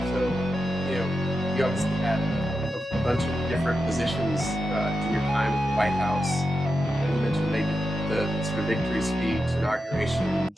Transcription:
0.00 0.27 B1 medium
0.00 0.27 B2 medium
0.00 0.28 F#3 medium
0.00 0.28 B3 medium
0.00 0.51 B4 medium
0.27 1.75 F#1 medium
0.27 1.76 F#2 medium
0.27 1.77 C#3 medium
0.27 1.77 F#3 medium
0.54 2.62 C#5 loud
1.77 2.27 G#1 medium
1.77 2.28 G#2 medium
1.77 2.29 D#3 loud
1.77 2.29 G#3 loud
2.31 2.64 C#1 medium
2.31 2.59 C#2 medium
2.31 2.60 G#2 medium
2.64 3.55 C#5 loud
2.92 3.16 C#1 medium
2.92 3.18 C#2 medium
2.92 3.19 G#2 medium
3.17 3.51 E1 loud
3.17 3.53 E2 medium
3.17 3.53 B2 loud
3.17 3.54 E3 loud
3.53 4.02 E1 medium
3.53 4.05 E2 loud
3.53 4.05 B2 loud
3.53 4.06 E3 loud
3.53 4.40 E5 loud
4.06 4.39 F#1 medium
4.06 4.41 F#2 loud
4.06 4.41 C#3 loud
4.06 4.42 F#3 loud
4.40 5.08 G#1 medium
4.40 5.11 G#2 medium
4.40 5.11 D#3 medium
4.40 5.10 G#3 loud
4.40 5.32 F#5 loud
5.11 5.78 C#2 medium
5.11 5.80 C#3 medium
5.11 5.80 G#3 medium
5.11 5.80 C#4 loud
5.28 6.13 G#5 medium
5.81 6.83 F#1 loud
5.81 6.85 F#2 medium
5.81 6.86 C#3 medium
5.81 6.86 F#3 loud
6.15 6.33 G5 medium
6.33 6.65 F#5 medium
6.66 7.04 E5 loud
6.85 7.28 C#1 medium
6.85 7.28 C#2 medium
6.85 7.29 G#2 medium
6.85 7.29 C#3 medium
7.02 7.54 B4 medium
7.30 8.76 G#1 medium
7.30 8.78 G#2 medium
7.30 8.79 D#3 medium
7.30 8.79 G#3 loud
7.54 9.72 C#5 medium
8.79 9.28 B1 medium
8.79 9.29 B2 medium
8.79 9.30 F#3 medium
8.79 9.30 B3 loud
9.30 9.64 E1 medium
9.30 9.59 E2 medium
9.30 9.60 B2 medium
9.64 10.48 E5 medium
9.92 10.17 E1 medium
9.92 10.18 E2 medium
9.92 10.18 B2 medium
10.18 10.48 F#1 loud
10.18 10.48 F#2 medium
10.18 10.48 C#3 loud
10.18 10.48 F#3 loud

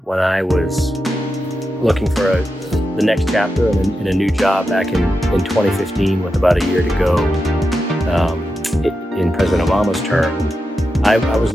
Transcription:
0.49 2.68 C3 medium
0.49 2.69 D4 medium
0.49 2.69 D#4 medium
0.49 2.69 G4 medium
0.49 2.70 A#4 medium
0.49 kick loud
0.49 closed hi-hat medium
0.78 kick loud
0.78 closed hi-hat medium
0.95 closed hi-hat medium
1.05 snare loud
1.05 clap medium
1.05 closed hi-hat medium
1.34 closed hi-hat medium
1.51 closed hi-hat soft
1.62 closed hi-hat medium
1.89 kick medium
1.89 closed hi-hat medium
2.06 kick loud
2.06 closed hi-hat soft
2.16 snare loud
2.16 clap medium
2.16 closed hi-hat medium
2.34 kick medium
2.45 closed hi-hat medium
2.62 closed hi-hat medium
2.72 4.63 F3 medium
2.72 4.63 C4 medium
2.72 4.63 D#4 medium
2.72 4.64 G4 medium
2.72 4.64 A4 medium
2.72 kick loud
2.72 closed hi-hat medium
3.01 closed hi-hat medium
3.17 kick medium
3.17 closed hi-hat medium
3.28 snare loud
3.28 clap medium
3.28 closed hi-hat medium
3.56 kick medium
3.56 closed hi-hat medium
3.73 kick medium
3.73 closed hi-hat soft
3.84 closed hi-hat medium
4.12 closed hi-hat medium
4.28 kick medium
4.28 closed hi-hat soft
4.39 snare loud
4.39 clap medium
4.39 closed hi-hat medium
4.66 6.57 A#3 medium
4.66 6.58 D4 medium
4.66 6.58 F4 medium
4.66 6.59 A4 medium
4.66 closed hi-hat medium
4.84 closed hi-hat medium
4.95 5.17 G1 loud
4.95 5.12 A#3 loud
4.95 5.12 F4 medium
4.95 5.13 G4 medium
4.95 5.13 A4 loud
4.95 kick loud
4.95 closed hi-hat medium
5.22 5.36 G1 medium
5.22 5.40 A#3 medium
5.22 5.40 F4 medium
5.22 5.40 G4 medium
5.22 5.40 A4 medium
5.22 kick medium
5.22 closed hi-hat medium
5.39 closed hi-hat medium
5.50 5.57 G2 soft
5.50 snare loud
5.50 clap medium
5.50 closed hi-hat medium
5.67 5.76 G2 medium
5.67 5.79 A#3 medium
5.67 5.79 F4 medium
5.67 5.80 G4 medium
5.67 5.80 A4 medium
5.79 closed hi-hat medium
5.95 6.04 A#1 medium
5.95 closed hi-hat soft
6.06 closed hi-hat medium
6.34 6.41 G1 soft
6.34 kick medium
6.34 closed hi-hat medium
6.51 6.60 G1 medium
6.51 kick loud
6.51 closed hi-hat soft
6.61 7.15 A#3 medium
6.61 7.16 D4 soft
6.61 7.17 F4 medium
6.61 6.70 G#4 soft
6.61 snare loud
6.61 clap loud
6.61 closed hi-hat medium
6.69 7.21 A4 medium
6.78 kick medium
6.89 7.03 F1 loud
6.89 7.07 A#3 medium
6.89 7.07 F4 medium
6.89 7.07 G4 medium
6.89 7.07 A4 medium
6.89 closed hi-hat medium
7.06 7.15 E2 medium
7.06 closed hi-hat medium
7.16 7.39 D#2 loud
7.16 9.07 A#3 medium
7.16 9.08 D4 medium
7.16 7.35 D4 medium
7.16 7.35 D#4 medium
7.16 7.35 F4 medium
7.16 9.08 F4 medium
7.16 7.35 G4 loud
7.16 9.08 G4 medium
7.16 kick loud
7.16 closed hi-hat medium
7.34 snare medium
7.45 7.58 D#2 loud
7.45 7.62 D4 medium
7.45 7.63 D#4 medium
7.45 7.63 F4 medium
7.45 7.63 G4 medium
7.45 closed hi-hat medium
7.62 kick loud
7.62 closed hi-hat medium
7.72 7.80 D#3 soft
7.72 snare loud
7.72 clap medium
7.72 closed hi-hat medium
7.89 7.98 D#3 loud
7.89 8.02 D4 medium
7.89 8.02 D#4 medium
7.89 8.02 F4 medium
7.89 8.02 G4 medium
8.01 kick medium
8.01 closed hi-hat medium
8.17 8.26 F2 medium
8.17 kick medium
8.17 closed hi-hat soft
8.28 closed hi-hat medium
8.56 8.63 D#2 soft
8.56 closed hi-hat medium
8.73 8.82 D#2 medium
8.73 kick loud
8.73 closed hi-hat soft
8.84 9.10 F5 medium
9.11 9.37 A#3 soft
9.11 9.38 D4 soft
9.11 9.40 F4 soft
9.11 9.40 G4 medium
9.11 9.37 A#5 medium
9.38 9.61 C2 loud
9.38 11.02 A#3 medium
9.38 9.57 C4 medium
9.38 11.03 D4 medium
9.38 9.57 D4 medium
9.38 9.57 D#4 medium
9.38 11.03 D#4 medium
9.38 11.03 G4 medium
9.38 9.57 A#4 loud
9.38 kick loud
9.38 closed hi-hat medium
9.38 crash medium
9.67 9.80 C2 loud
9.67 9.85 C4 medium
9.67 9.85 D4 medium
9.67 9.85 D#4 medium
9.67 9.85 A#4 medium
9.67 kick medium
9.67 closed hi-hat medium
9.84 closed hi-hat medium
9.94 10.02 C3 soft
9.94 snare loud
9.94 clap medium
9.94 closed hi-hat medium
10.12 10.20 C3 loud
10.22 10.40 C4 medium
10.22 10.40 D4 medium
10.22 10.40 D#4 medium
10.22 10.40 A#4 medium
10.22 closed hi-hat medium
10.40 10.48 D2 medium
10.40 closed hi-hat medium
10.51 closed hi-hat medium
10.78 10.85 C2 medium
10.78 kick medium
10.78 closed hi-hat medium
10.95 11.04 C2 medium
10.95 kick loud
10.95 closed hi-hat soft
11.05 11.22 A#4 medium
11.05 11.22 D#5 medium
11.05 snare loud
11.05 clap medium
11.05 closed hi-hat medium
11.22 11.35 C4 medium
11.22 11.35 D4 medium
11.22 11.35 D#4 medium
11.22 11.34 A4 medium
11.22 11.35 A#4 medium
11.22 11.33 D5 medium
11.22 kick medium
11.34 11.47 A#1 medium
11.34 11.50 G4 medium
11.34 11.50 C5 medium
11.34 closed hi-hat medium

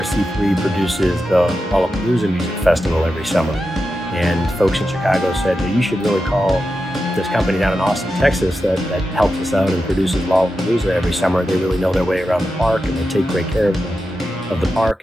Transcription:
0.00 0.12 A#2 medium
0.00 0.57 G#5 loud
0.12 0.45 F2 loud
0.12 kick loud
0.12 snare loud
0.12 crash medium
0.35 kick medium
0.47 muted distorted electric guitar stroke medium
0.57 0.68 G#2 loud
0.57 0.85 G#5 medium
0.57 snare loud
0.57 tambourine loud
0.57 crash medium
0.71 0.80 F2 medium
0.82 0.99 F2 medium
0.82 1.05 F5 medium
1.03 1.13 A#2 loud
1.03 1.28 C5 loud
1.03 kick loud
1.03 snare loud
1.03 crash medium
1.15 1.33 A#2 medium
1.27 2.15 A#4 loud
1.38 1.49 A#2 medium
1.48 1.94 G#3 loud
1.48 snare loud
1.48 tambourine medium
1.48 crash medium
1.71 kick medium
1.93 2.39 F3 loud
1.93 kick loud
1.93 snare loud
1.93 crash medium
2.39 2.62 G#3 loud
2.39 snare loud
2.39 tambourine loud
2.39 crash medium
2.62 2.73 A#2 medium
2.62 kick medium
2.75 muted distorted electric guitar stroke medium
2.85 3.30 A#2 loud
2.85 kick loud
2.85 snare loud
2.85 crash medium
3.31 3.75 D#3 loud
3.31 snare loud
3.31 tambourine medium
3.31 crash medium
3.54 4.21 G#5 loud
3.54 kick medium
3.76 4.10 A#2 loud
3.76 kick loud
3.76 snare loud
3.76 crash medium
4.12 muted distorted electric guitar stroke medium
4.22 4.33 C#3 loud
4.22 4.51 G#5 medium
4.22 snare loud
4.22 tambourine medium
4.22 crash medium
4.35 4.45 A#2 medium
4.45 4.64 A#2 medium
4.45 kick medium
4.50 4.69 F5 medium
4.68 4.79 C3 loud
4.68 kick loud
4.68 snare loud
4.68 crash medium
4.72 4.97 C5 loud
4.81 4.98 C3 medium
4.95 5.81 G4 loud
5.03 5.14 C3 medium
5.13 5.59 A#3 loud
5.13 snare loud
5.13 tambourine medium
5.13 crash medium
5.36 kick medium
5.59 6.04 G3 loud
5.59 kick loud
5.59 snare loud
5.59 crash medium
6.04 6.27 A#3 loud
6.04 snare loud
6.04 tambourine loud
6.04 crash medium
6.09 6.33 C6 loud
6.27 6.39 C3 medium
6.27 kick medium
6.32 6.52 A#5 medium
6.41 muted distorted electric guitar stroke medium
6.49 6.96 C3 loud
6.49 kick loud
6.49 snare loud
6.49 crash medium
6.53 7.40 G#5 loud
6.94 7.40 F3 loud
6.94 snare loud
6.94 tambourine loud
6.94 crash medium
7.40 7.63 F#3 loud
7.40 7.67 F5 loud
7.40 kick loud
7.40 snare loud
7.40 crash medium
7.63 7.75 F3 loud
7.63 7.89 D#5 loud
7.63 kick medium
7.76 7.86 C3 loud
7.86 8.08 A#2 loud
7.86 8.12 F5 loud
7.86 snare loud
7.86 tambourine loud
7.86 crash medium
8.09 8.31 F3 loud
8.09 8.32 A5 loud
8.09 snare medium
8.20 floor tom medium
8.31 8.42 F2 loud
8.31 kick loud
8.31 snare loud
8.31 crash loud
8.31 tambourine soft
8.31 crash medium
8.44 8.62 F2 medium
8.54 tambourine medium
8.65 8.78 F2 medium
8.65 tambourine soft
8.76 9.23 D#3 loud
8.76 snare loud
8.76 tambourine medium
8.76 crash medium
9.00 kick medium
9.11 tambourine soft
9.22 9.67 C3 loud
9.22 kick loud
9.22 snare loud
9.22 crash medium
9.34 tambourine medium
9.56 tambourine soft
9.67 9.90 D#3 loud
9.67 snare loud
9.67 tambourine loud
9.67 crash medium
9.90 10.01 F2 medium
9.90 kick medium
9.90 tambourine medium
10.02 muted distorted electric guitar stroke medium
10.02 tambourine soft
10.13 10.58 F2 loud
10.13 kick loud
10.13 snare loud
10.13 tambourine soft
10.13 crash medium
10.35 tambourine medium
10.47 tambourine soft
10.58 11.03 A#2 loud
10.58 snare loud
10.58 tambourine loud
10.58 crash medium
10.81 kick medium
10.81 tambourine medium
10.93 tambourine soft
11.03 11.37 F2 loud
11.03 kick loud
11.03 snare loud
11.03 crash medium
11.16 tambourine medium
11.38 muted distorted electric guitar stroke medium
11.38 tambourine soft
11.48 11.59 G#2 loud
11.48 snare loud
11.48 tambourine loud
11.48 crash medium
11.59 11.70 F2 medium
11.71 11.89 F2 medium
11.71 kick medium
11.71 tambourine medium
11.83 tambourine soft
11.93 12.03 F2 loud
11.93 kick loud
11.93 snare loud
11.93 tambourine soft
11.93 crash medium
12.05 12.23 F2 medium
12.17 tambourine medium
12.28 12.39 F2 medium
12.28 tambourine soft
12.39 12.83 D#3 loud
12.39 snare loud
12.39 tambourine loud
12.39 crash medium
12.61 kick medium
12.61 tambourine medium
12.74 tambourine soft
12.83 13.28 C3 loud
12.83 kick loud
12.83 snare loud
12.83 crash medium
12.96 tambourine medium
13.19 tambourine soft
13.29 13.51 D#3 loud
13.29 snare loud
13.29 tambourine loud
13.29 crash medium
13.52 13.62 F2 medium
13.52 kick medium
13.52 tambourine medium
13.63 muted distorted electric guitar stroke medium
13.74 14.19 F2 loud
13.74 kick loud
13.74 snare loud
13.74 crash medium
13.87 tambourine soft
13.98 tambourine medium
14.09 tambourine soft
14.20 14.64 A#2 loud
14.20 snare loud
14.20 tambourine loud
14.20 crash medium
14.32 tambourine soft
14.42 tambourine medium
14.65 14.87 B2 loud
14.65 kick loud
14.65 snare loud
14.65 tambourine soft
14.65 crash medium
14.76 tambourine medium
14.87 kick medium

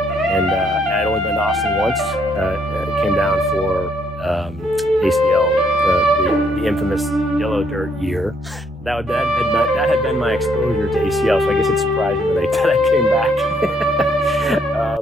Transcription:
0.00 0.99 D2 medium
0.13 0.50 F5 medium
0.49 0.87 G5 medium
0.86 1.51 F5 medium
1.00 4.91 D2 medium
1.49 1.67 G5 medium
1.66 1.81 F5 medium
1.79 1.92 G5 medium
1.90 2.01 F5 medium
2.00 2.14 D5 medium
2.13 2.36 C5 medium
2.37 2.44 F5 medium
2.43 4.13 D5 medium
4.60 5.05 A4 medium
4.91 8.82 D2 medium
5.03 5.59 C5 medium
5.57 6.34 D5 loud
6.32 8.02 D4 medium
8.82 12.75 D2 medium
9.10 9.70 D5 medium
9.68 10.07 C5 medium
10.06 10.15 A4 medium
10.14 10.22 C5 medium
10.21 10.31 A4 medium
10.30 10.37 C5 medium
10.36 10.46 A4 medium
10.44 10.55 C5 medium
10.54 10.64 A4 medium
10.62 10.72 C5 medium
10.70 10.96 A4 medium
10.94 12.21 G4 medium
12.20 12.38 A4 medium
12.37 13.40 C5 medium
12.75 14.97 D2 medium
13.38 14.97 D5 medium

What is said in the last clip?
And uh, I'd only been to Austin once. Uh, came down for um, ACL, the the the infamous Dillo Dirt year. That would that had my, that had been my exposure to ACL. So I guess it's surprising that I that I came back. uh,